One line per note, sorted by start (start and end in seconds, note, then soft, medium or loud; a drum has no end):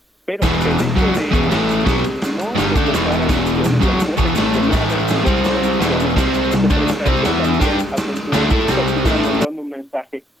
0.42 0.76 E1 loud
0.42 0.77 E2 loud
0.42 0.78 B2 loud
0.42 0.79 E3 loud
0.42 kick loud
0.42 snare loud
0.42 ride loud
0.42 shaker medium
0.53 shaker soft
0.61 ride medium
0.61 shaker medium
0.71 shaker soft
0.78 0.96 E1 medium
0.78 0.93 E2 medium
0.78 0.93 B2 medium
0.78 snare loud
0.78 ride loud
0.78 shaker medium
0.96 1.13 F#1 loud
0.96 1.14 F#2 loud
0.96 1.14 C#3 loud
0.96 1.14 F#3 loud
0.96 kick loud
0.96 ride medium
0.96 shaker medium
1.14 muted overdriven electric guitar stroke medium
1.14 muted picked electric bass stroke soft
1.14 snare loud
1.14 ride loud
1.14 shaker medium
1.31 1.50 E1 medium
1.31 1.49 E2 medium
1.31 1.48 B2 medium
1.31 1.49 E3 medium
1.31 kick loud
1.31 ride medium
1.31 shaker medium
1.43 shaker soft
1.49 1.84 A1 loud
1.49 1.84 A2 medium
1.49 1.85 E3 loud
1.49 1.86 A3 loud
1.49 snare loud
1.49 ride loud
1.49 shaker medium
1.69 ride medium
1.69 shaker medium
1.80 shaker soft
1.85 2.03 B1 loud
1.85 2.03 B2 loud
1.85 2.03 F#3 loud
1.85 2.04 B3 loud
1.85 kick loud
1.85 snare loud
1.85 ride loud
1.85 shaker medium
1.98 shaker soft
2.04 ride medium
2.04 shaker medium
2.15 shaker soft
2.22 snare loud
2.22 ride loud
2.22 shaker medium
2.39 ride medium
2.39 shaker medium
2.56 2.75 G1 medium
2.56 2.74 G2 loud
2.56 2.74 D3 loud
2.56 2.75 G3 loud
2.56 snare loud
2.56 ride loud
2.56 shaker medium
2.76 2.92 D2 medium
2.76 2.93 D3 medium
2.76 2.93 A3 loud
2.76 2.94 D4 loud
2.76 kick loud
2.76 ride medium
2.76 shaker medium
2.86 shaker soft
2.93 3.28 E1 medium
2.93 3.27 E2 medium
2.93 3.28 B2 loud
2.93 3.29 E3 loud
2.93 snare loud
2.93 ride loud
2.93 shaker loud
3.12 ride medium
3.12 shaker medium
3.22 shaker soft
3.29 3.63 E1 loud
3.29 3.63 E2 loud
3.29 3.63 B2 loud
3.29 3.66 E3 loud
3.29 kick loud
3.29 snare loud
3.29 crash loud
3.29 shaker medium
3.38 shaker soft
3.46 ride medium
3.46 shaker medium
3.54 shaker soft
3.64 3.82 E1 medium
3.64 3.79 E2 medium
3.64 3.79 B2 medium
3.64 snare loud
3.64 ride loud
3.64 shaker loud
3.80 4.00 F#1 loud
3.80 3.99 F#2 medium
3.80 4.00 C#3 medium
3.80 4.00 F#3 loud
3.80 kick loud
3.80 ride medium
3.80 shaker medium
4.00 muted overdriven electric guitar stroke medium
4.00 muted picked electric bass stroke soft
4.00 snare loud
4.00 ride medium
4.00 shaker loud
4.17 4.36 E1 loud
4.17 4.36 E2 medium
4.17 4.35 B2 medium
4.17 4.35 E3 loud
4.17 kick loud
4.17 ride medium
4.17 shaker medium
4.27 shaker soft
4.35 4.71 A1 loud
4.35 4.69 A2 loud
4.35 4.71 E3 medium
4.35 4.72 A3 loud
4.35 snare loud
4.35 ride loud
4.35 shaker loud
4.53 ride medium
4.53 shaker medium
4.63 shaker soft
4.71 5.23 A1 loud
4.71 5.23 A2 loud
4.71 5.25 E3 loud
4.71 5.26 A3 loud
4.71 kick loud
4.71 ride loud
4.71 shaker medium
4.75 snare loud
4.89 ride medium
4.89 shaker medium
4.99 shaker soft
5.08 snare loud
5.08 ride loud
5.08 shaker medium
5.17 shaker soft
5.24 5.77 C2 loud
5.24 5.79 C3 loud
5.24 5.80 G3 loud
5.24 5.80 C4 medium
5.24 kick loud
5.24 ride medium
5.24 shaker medium
5.37 shaker soft
5.44 snare loud
5.44 ride loud
5.44 shaker medium
5.55 shaker soft
5.63 ride medium
5.63 shaker medium
5.73 shaker soft
5.79 6.14 E1 medium
5.79 6.15 E2 medium
5.79 6.16 B2 loud
5.79 6.16 E3 medium
5.79 snare loud
5.79 ride medium
5.79 shaker loud
5.91 shaker soft
6.00 ride medium
6.00 shaker medium
6.10 shaker soft
6.16 6.50 C2 loud
6.16 6.51 C3 loud
6.16 6.52 G3 loud
6.16 6.53 C4 loud
6.16 kick loud
6.16 snare loud
6.16 crash loud
6.16 shaker medium
6.34 ride medium
6.34 shaker medium
6.44 shaker soft
6.51 6.70 C2 medium
6.51 6.67 C3 medium
6.51 6.67 G3 medium
6.51 snare loud
6.51 ride loud
6.51 shaker loud
6.70 6.88 D2 loud
6.70 6.88 D3 medium
6.70 6.89 A3 medium
6.70 6.89 D4 loud
6.70 kick loud
6.70 ride medium
6.70 shaker medium
6.88 muted overdriven electric guitar stroke medium
6.88 muted picked electric bass stroke soft
6.88 snare loud
6.88 ride loud
6.88 shaker loud
7.06 7.24 C2 loud
7.06 7.24 C3 medium
7.06 7.24 G3 medium
7.06 7.25 C4 loud
7.06 kick loud
7.06 ride medium
7.06 shaker medium
7.16 shaker soft
7.25 7.59 E2 loud
7.25 7.60 E3 loud
7.25 7.60 B3 loud
7.25 7.61 E4 loud
7.25 snare loud
7.25 ride loud
7.25 shaker loud
7.44 ride medium
7.44 shaker medium
7.54 shaker soft
7.60 7.78 G2 loud
7.60 7.78 G3 loud
7.60 7.79 D4 loud
7.60 7.79 G4 loud
7.60 kick loud
7.60 snare loud
7.60 ride loud
7.60 shaker medium
7.70 shaker soft
7.79 ride medium
7.79 shaker medium
7.89 shaker soft
7.97 snare loud
7.97 ride loud
7.97 shaker loud
8.16 ride medium
8.16 shaker medium
8.33 8.51 D2 loud
8.33 8.51 D3 loud
8.33 8.49 A3 loud
8.33 8.50 D4 loud
8.33 snare loud
8.33 ride loud
8.33 shaker medium
8.50 8.68 A2 medium
8.50 8.68 A3 medium
8.50 8.68 E4 loud
8.50 8.69 A4 loud
8.50 kick loud
8.50 ride medium
8.50 shaker medium
8.60 shaker soft
8.67 9.03 C2 loud
8.67 9.04 C3 loud
8.67 9.05 G3 loud
8.67 9.05 C4 loud
8.67 snare loud
8.67 ride loud
8.67 shaker medium
8.87 ride medium
8.87 shaker medium
8.97 shaker soft
9.05 9.39 A1 loud
9.05 9.41 A2 loud
9.05 9.42 E3 loud
9.05 9.42 A3 loud
9.05 kick loud
9.05 snare loud
9.05 crash loud
9.05 shaker medium
9.15 shaker soft
9.23 ride medium
9.23 shaker medium
9.34 shaker soft
9.41 9.45 A2 medium
9.41 ride loud
9.41 shaker medium